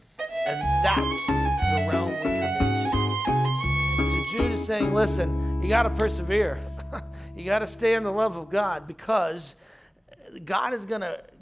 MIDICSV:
0, 0, Header, 1, 4, 480
1, 0, Start_track
1, 0, Key_signature, 4, "minor"
1, 0, Tempo, 328947
1, 924, Time_signature, 3, 2, 24, 8
1, 4294, Tempo, 351700
1, 5734, Tempo, 396040
1, 6214, Tempo, 422833
1, 13141, End_track
2, 0, Start_track
2, 0, Title_t, "Violin"
2, 0, Program_c, 0, 40
2, 277, Note_on_c, 0, 75, 61
2, 363, Note_off_c, 0, 75, 0
2, 447, Note_on_c, 0, 76, 77
2, 683, Note_on_c, 0, 78, 65
2, 705, Note_off_c, 0, 76, 0
2, 888, Note_on_c, 0, 80, 89
2, 910, Note_off_c, 0, 78, 0
2, 1251, Note_on_c, 0, 84, 76
2, 1272, Note_off_c, 0, 80, 0
2, 1620, Note_on_c, 0, 85, 74
2, 1642, Note_off_c, 0, 84, 0
2, 1874, Note_on_c, 0, 81, 86
2, 1896, Note_off_c, 0, 85, 0
2, 2123, Note_on_c, 0, 80, 72
2, 2145, Note_off_c, 0, 81, 0
2, 2332, Note_off_c, 0, 80, 0
2, 2340, Note_on_c, 0, 78, 90
2, 2589, Note_on_c, 0, 76, 61
2, 2611, Note_off_c, 0, 78, 0
2, 2764, Note_off_c, 0, 76, 0
2, 2773, Note_on_c, 0, 76, 68
2, 2908, Note_off_c, 0, 76, 0
2, 3040, Note_on_c, 0, 75, 62
2, 3243, Note_on_c, 0, 76, 78
2, 3265, Note_off_c, 0, 75, 0
2, 3536, Note_on_c, 0, 78, 79
2, 3558, Note_off_c, 0, 76, 0
2, 4160, Note_on_c, 0, 80, 68
2, 4182, Note_off_c, 0, 78, 0
2, 4266, Note_on_c, 0, 84, 78
2, 4287, Note_off_c, 0, 80, 0
2, 4501, Note_off_c, 0, 84, 0
2, 4509, Note_on_c, 0, 84, 67
2, 4713, Note_on_c, 0, 80, 78
2, 4733, Note_off_c, 0, 84, 0
2, 4983, Note_on_c, 0, 84, 70
2, 5004, Note_off_c, 0, 80, 0
2, 5200, Note_on_c, 0, 85, 93
2, 5220, Note_off_c, 0, 84, 0
2, 6200, Note_off_c, 0, 85, 0
2, 13141, End_track
3, 0, Start_track
3, 0, Title_t, "Hollow-body jazz guitar"
3, 0, Program_c, 1, 26
3, 1409, Note_on_c, 1, 61, 47
3, 1424, Note_on_c, 1, 63, 36
3, 1424, Note_on_c, 1, 68, 55
3, 1432, Note_on_c, 1, 64, 42
3, 1674, Note_off_c, 1, 61, 0
3, 1675, Note_off_c, 1, 63, 0
3, 1681, Note_off_c, 1, 64, 0
3, 1681, Note_off_c, 1, 68, 0
3, 1875, Note_on_c, 1, 61, 58
3, 1881, Note_on_c, 1, 63, 46
3, 1886, Note_on_c, 1, 68, 49
3, 1897, Note_on_c, 1, 64, 46
3, 2145, Note_off_c, 1, 61, 0
3, 2148, Note_off_c, 1, 63, 0
3, 2152, Note_off_c, 1, 64, 0
3, 2152, Note_off_c, 1, 68, 0
3, 2813, Note_on_c, 1, 61, 49
3, 2815, Note_on_c, 1, 66, 46
3, 2822, Note_on_c, 1, 64, 41
3, 2829, Note_on_c, 1, 69, 48
3, 3094, Note_off_c, 1, 61, 0
3, 3096, Note_off_c, 1, 64, 0
3, 3097, Note_off_c, 1, 66, 0
3, 3099, Note_off_c, 1, 69, 0
3, 3279, Note_on_c, 1, 61, 56
3, 3288, Note_on_c, 1, 69, 64
3, 3293, Note_on_c, 1, 64, 38
3, 3296, Note_on_c, 1, 66, 45
3, 3570, Note_off_c, 1, 61, 0
3, 3572, Note_off_c, 1, 64, 0
3, 3573, Note_off_c, 1, 69, 0
3, 3577, Note_off_c, 1, 66, 0
3, 3797, Note_on_c, 1, 61, 64
3, 3804, Note_on_c, 1, 63, 46
3, 3805, Note_on_c, 1, 68, 62
3, 3815, Note_on_c, 1, 66, 49
3, 4200, Note_off_c, 1, 61, 0
3, 4200, Note_off_c, 1, 63, 0
3, 4204, Note_off_c, 1, 68, 0
3, 4205, Note_off_c, 1, 66, 0
3, 4272, Note_on_c, 1, 60, 51
3, 4280, Note_on_c, 1, 63, 56
3, 4290, Note_on_c, 1, 68, 51
3, 4296, Note_on_c, 1, 66, 45
3, 4534, Note_off_c, 1, 60, 0
3, 4540, Note_off_c, 1, 63, 0
3, 4540, Note_off_c, 1, 66, 0
3, 4540, Note_off_c, 1, 68, 0
3, 4743, Note_on_c, 1, 60, 61
3, 4748, Note_on_c, 1, 63, 53
3, 4761, Note_on_c, 1, 66, 49
3, 4765, Note_on_c, 1, 68, 65
3, 5006, Note_off_c, 1, 60, 0
3, 5010, Note_off_c, 1, 63, 0
3, 5012, Note_off_c, 1, 66, 0
3, 5017, Note_off_c, 1, 68, 0
3, 5717, Note_on_c, 1, 61, 52
3, 5720, Note_on_c, 1, 63, 47
3, 5735, Note_on_c, 1, 64, 43
3, 5738, Note_on_c, 1, 68, 56
3, 5983, Note_off_c, 1, 61, 0
3, 5986, Note_off_c, 1, 63, 0
3, 5988, Note_off_c, 1, 64, 0
3, 5993, Note_off_c, 1, 68, 0
3, 6206, Note_on_c, 1, 61, 60
3, 6213, Note_on_c, 1, 63, 52
3, 6218, Note_on_c, 1, 68, 74
3, 6221, Note_on_c, 1, 64, 47
3, 6471, Note_off_c, 1, 61, 0
3, 6471, Note_off_c, 1, 63, 0
3, 6472, Note_off_c, 1, 64, 0
3, 6475, Note_off_c, 1, 68, 0
3, 6679, Note_on_c, 1, 61, 62
3, 6691, Note_on_c, 1, 63, 55
3, 6705, Note_on_c, 1, 64, 58
3, 6722, Note_on_c, 1, 68, 68
3, 11226, Note_off_c, 1, 61, 0
3, 11232, Note_off_c, 1, 63, 0
3, 11239, Note_off_c, 1, 64, 0
3, 11247, Note_off_c, 1, 68, 0
3, 13141, End_track
4, 0, Start_track
4, 0, Title_t, "Upright bass"
4, 0, Program_c, 2, 32
4, 921, Note_on_c, 2, 37, 68
4, 1550, Note_off_c, 2, 37, 0
4, 1872, Note_on_c, 2, 37, 77
4, 2190, Note_off_c, 2, 37, 0
4, 2361, Note_on_c, 2, 42, 85
4, 2989, Note_off_c, 2, 42, 0
4, 3316, Note_on_c, 2, 42, 72
4, 3633, Note_off_c, 2, 42, 0
4, 3807, Note_on_c, 2, 44, 92
4, 4122, Note_off_c, 2, 44, 0
4, 4285, Note_on_c, 2, 44, 74
4, 4588, Note_off_c, 2, 44, 0
4, 4752, Note_on_c, 2, 48, 83
4, 5063, Note_off_c, 2, 48, 0
4, 5242, Note_on_c, 2, 37, 84
4, 5896, Note_off_c, 2, 37, 0
4, 6224, Note_on_c, 2, 40, 73
4, 6533, Note_off_c, 2, 40, 0
4, 6702, Note_on_c, 2, 37, 72
4, 11238, Note_off_c, 2, 37, 0
4, 13141, End_track
0, 0, End_of_file